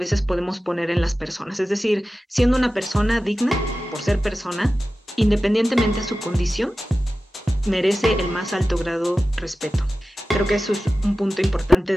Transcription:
0.12 kick loud
0.97 kick loud
2.38 kick loud
2.38 shaker soft
2.54 shaker soft
2.82 shaker medium
2.95 kick medium
2.95 shaker medium
3.10 shaker soft
3.38 shaker medium
3.51 kick medium
3.51 cross-stick medium
3.51 shaker medium
3.67 shaker soft
3.95 shaker medium
4.08 kick loud
4.08 shaker medium
4.23 shaker soft
4.52 shaker medium
4.65 kick loud
4.65 shaker medium
4.80 shaker soft
5.08 shaker medium
5.21 kick loud
5.21 shaker medium
5.36 shaker soft
5.65 shaker medium
5.78 kick loud
5.78 cross-stick medium
5.78 shaker medium
5.93 shaker soft
6.21 shaker medium
6.34 kick loud
6.34 shaker medium
6.50 shaker soft
6.78 shaker medium
6.91 kick loud
6.91 shaker medium
7.06 shaker soft
7.35 shaker medium
7.48 kick loud
7.48 shaker medium
7.63 shaker soft
7.91 shaker medium
8.04 kick loud
8.04 cross-stick medium
8.04 shaker medium
8.20 shaker soft
8.48 shaker medium
8.61 kick loud
8.61 shaker medium
8.76 shaker soft
9.05 shaker medium
9.17 kick loud
9.17 shaker medium
9.33 shaker soft
9.61 shaker medium
9.74 kick loud
9.74 shaker medium
9.89 shaker soft
10.17 shaker medium
10.30 kick loud
10.30 cross-stick medium
10.30 shaker medium
10.46 shaker soft
10.74 shaker medium
10.87 kick loud
10.87 shaker medium
11.02 shaker soft
11.31 shaker medium
11.44 kick loud
11.44 closed hi-hat soft
11.44 shaker soft
11.59 shaker soft

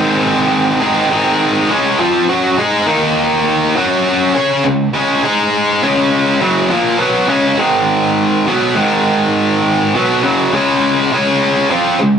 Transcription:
0.00 0.80 G#2 loud
0.00 0.80 D#3 medium
0.00 0.80 G#3 medium
0.00 0.81 C4 loud
0.00 0.80 D#4 medium
0.00 0.79 G#4 loud
0.81 1.09 G#2 medium
0.81 1.09 D#3 medium
0.81 1.10 G#3 medium
0.81 1.10 C4 medium
0.81 1.10 D#4 medium
0.81 1.09 G#4 medium
1.10 1.68 G#2 medium
1.10 1.68 D#3 medium
1.10 1.69 G#3 medium
1.10 1.69 C4 medium
1.10 1.69 D#4 medium
1.10 1.69 G#4 medium
1.70 1.99 C#3 medium
1.70 1.99 G#3 loud
1.70 1.99 C#4 loud
1.99 2.28 F3 medium
1.99 2.28 C4 medium
1.99 2.29 F4 loud
2.29 2.58 F#3 medium
2.29 2.58 C#4 loud
2.29 2.58 F#4 loud
2.58 2.87 G#3 medium
2.58 2.87 D#4 medium
2.58 2.88 G#4 loud
2.87 3.75 D#3 medium
2.87 3.75 A#3 loud
2.87 3.76 D#4 medium
3.76 4.34 F#3 medium
3.76 4.33 C#4 medium
3.76 4.35 F#4 medium
4.35 4.64 C#4 medium
4.35 4.64 G#4 medium
4.35 4.64 C#5 loud
4.65 4.88 C#3 medium
4.65 4.88 G#3 medium
4.94 5.23 C#3 medium
4.94 5.22 G#3 medium
4.94 5.23 C#4 loud
5.23 5.81 G#3 medium
5.23 5.81 D#4 medium
5.23 5.82 G#4 loud
5.82 6.40 C#3 loud
5.82 6.40 G#3 loud
5.82 6.41 C#4 loud
6.41 6.69 F#2 medium
6.41 6.70 C#3 loud
6.41 6.70 F#3 loud
6.70 6.98 A#2 medium
6.70 6.99 F3 loud
6.70 6.99 A#3 loud
6.99 7.28 B2 medium
6.99 7.28 F#3 medium
6.99 7.28 B3 medium
7.28 7.57 C#3 medium
7.28 7.58 G#3 medium
7.28 7.58 C#4 loud
7.58 8.46 G#2 loud
7.58 8.46 D#3 medium
7.58 8.46 G#3 loud
8.47 8.76 B2 medium
8.47 8.76 F#3 medium
8.47 8.76 B3 medium
8.75 9.93 G#2 loud
8.75 9.93 D#3 medium
8.75 9.93 G#3 loud
9.95 10.23 B2 loud
9.95 10.23 F#3 medium
9.95 10.23 B3 loud
10.23 10.52 F#2 medium
10.23 10.52 C#3 medium
10.23 10.52 F#3 medium
10.53 11.11 C#3 loud
10.53 11.11 G#3 medium
10.53 11.11 C#4 medium
11.12 11.69 C#3 medium
11.12 11.70 G#3 medium
11.12 11.70 C#4 loud
11.70 11.99 F3 medium
11.70 11.99 C4 medium
11.70 11.99 F4 medium
11.99 12.19 C#3 medium
11.99 12.19 G#3 medium

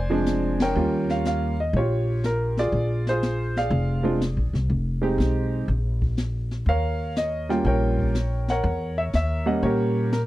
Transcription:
0.00 0.72 F1 medium
0.00 0.73 C5 medium
0.00 0.73 D5 medium
0.00 0.63 G#5 medium
0.10 0.72 F3 medium
0.10 0.73 G#3 medium
0.10 0.73 C4 medium
0.10 0.73 D4 medium
0.26 snare medium
0.26 hi-hat pedal medium
0.60 1.56 A#4 medium
0.60 1.56 C#5 medium
0.60 1.12 G5 medium
0.60 snare medium
0.60 ride medium
0.76 1.70 D#2 medium
0.76 1.52 G3 medium
0.76 1.52 A#3 medium
0.76 1.52 C#4 medium
0.76 1.53 F4 medium
0.76 brush sweep soft
1.09 1.25 F5 medium
1.09 snare soft
1.25 1.60 F5 medium
1.25 snare medium
1.25 hi-hat pedal medium
1.60 1.76 D#5 medium
1.73 2.69 A#1 medium
1.73 2.22 C#5 medium
1.73 brush sweep soft
1.78 2.58 F4 medium
1.78 2.71 G4 medium
2.24 2.59 A#4 medium
2.24 snare medium
2.24 hi-hat pedal soft
2.57 3.09 F4 medium
2.57 3.08 G#4 medium
2.57 3.04 D5 medium
2.57 snare soft
2.72 3.67 A#1 medium
2.72 brush sweep soft
3.07 4.03 F4 medium
3.07 3.57 G#4 medium
3.07 3.58 C5 medium
3.07 snare medium
3.22 snare medium
3.22 hi-hat pedal soft
3.56 4.52 G#4 medium
3.56 4.52 D5 medium
3.56 4.03 F5 medium
3.56 snare soft
3.70 4.33 F1 medium
3.70 brush sweep soft
4.03 4.19 G#3 medium
4.03 4.19 C4 medium
4.03 4.19 D4 medium
4.03 4.19 F4 medium
4.21 snare medium
4.21 hi-hat pedal medium
4.37 4.52 A#1 medium
4.53 4.69 C2 medium
4.53 snare soft
4.70 5.16 F1 medium
4.70 brush sweep soft
5.02 5.65 G#3 medium
5.02 5.65 C4 medium
5.02 5.65 D#4 medium
5.02 5.65 G4 medium
5.18 5.65 B1 medium
5.18 snare medium
5.18 hi-hat pedal medium
5.68 6.63 A#1 medium
5.68 brush sweep soft
6.02 kick medium
6.17 snare medium
6.17 hi-hat pedal soft
6.51 snare soft
6.66 7.61 D#2 medium
6.66 7.63 A#4 medium
6.66 7.63 C#5 medium
6.66 7.14 F5 medium
6.66 brush sweep soft
7.16 7.48 D#5 medium
7.16 snare medium
7.16 hi-hat pedal medium
7.49 8.12 G3 medium
7.49 8.12 A#3 medium
7.49 8.12 C#4 medium
7.49 8.12 F4 medium
7.49 7.65 G5 medium
7.49 snare soft
7.65 8.60 A#1 medium
7.65 8.50 A#4 medium
7.65 8.50 C#5 medium
7.65 8.51 G5 medium
7.65 brush sweep medium
7.99 kick medium
8.14 snare medium
8.14 hi-hat pedal medium
8.48 9.45 A#4 medium
8.48 9.44 C#5 medium
8.48 9.00 F#5 medium
8.48 snare soft
8.64 9.10 E2 medium
8.64 brush sweep medium
8.98 9.03 E5 medium
9.13 9.59 D#2 medium
9.13 9.49 E5 medium
9.13 snare medium
9.13 hi-hat pedal medium
9.46 10.09 G3 medium
9.46 10.09 A#3 medium
9.46 10.09 C#4 medium
9.46 9.64 D#5 medium
9.46 10.09 F#5 medium
9.63 10.27 A#2 medium
9.63 10.27 G4 medium
9.63 10.11 A#4 medium
9.63 10.09 C#5 medium
9.63 brush sweep soft
10.12 10.20 A#4 medium
10.12 snare medium
10.12 hi-hat pedal soft

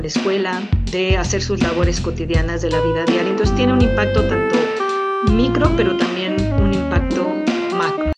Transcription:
0.15 snare loud
0.15 closed hi-hat medium
0.53 snare soft
0.53 closed hi-hat medium
0.73 0.84 F#1 medium
0.73 kick medium
0.87 closed hi-hat medium
1.10 kick medium
1.24 1.63 E1 medium
1.24 closed hi-hat medium
1.60 1.90 E2 medium
1.60 snare loud
1.60 closed hi-hat medium
1.83 kick medium
1.83 closed hi-hat medium
1.97 2.26 E1 medium
1.97 closed hi-hat medium
2.34 2.91 A1 medium
2.34 kick loud
2.34 closed hi-hat medium
2.71 3.11 B4 loud
2.71 closed hi-hat medium
3.07 4.11 G3 medium
3.07 4.12 B3 medium
3.07 4.12 C4 medium
3.07 4.12 E4 medium
3.07 3.45 A4 medium
3.07 snare loud
3.07 closed hi-hat medium
3.44 4.35 G1 medium
3.44 3.83 G4 medium
3.44 kick medium
3.44 closed hi-hat medium
3.80 4.30 C5 loud
3.80 kick medium
3.80 closed hi-hat medium
4.17 4.45 G3 medium
4.17 4.46 B3 medium
4.17 4.46 C4 medium
4.17 4.46 E4 medium
4.17 kick medium
4.17 closed hi-hat medium
4.31 4.76 A4 loud
4.53 snare loud
4.53 closed hi-hat medium
4.77 5.31 G4 loud
4.77 closed hi-hat soft
4.89 closed hi-hat medium
5.27 5.84 A#1 loud
5.27 5.65 F4 medium
5.27 kick loud
5.27 closed hi-hat medium
5.63 5.91 G#3 medium
5.63 5.92 C4 soft
5.63 5.92 C#4 soft
5.63 5.93 F4 medium
5.63 6.22 F4 medium
5.63 kick medium
5.63 closed hi-hat medium
6.01 snare loud
6.01 closed hi-hat medium
6.27 6.53 D#4 medium
6.38 6.66 G#1 medium
6.38 closed hi-hat medium
6.51 7.01 C#4 medium
6.58 kick medium
6.73 7.02 D#2 medium
6.73 closed hi-hat medium
6.96 kick medium
7.00 7.25 C4 medium
7.10 7.38 G3 medium
7.10 7.38 A#3 medium
7.10 7.39 C#4 medium
7.10 7.39 F4 medium
7.10 closed hi-hat medium
7.24 7.50 D#4 medium
7.47 7.74 F4 medium
7.47 snare loud
7.47 closed hi-hat medium
7.70 7.96 G4 loud
7.70 closed hi-hat soft
7.82 closed hi-hat medium
7.97 8.13 D#4 medium
8.05 8.13 D#2 medium

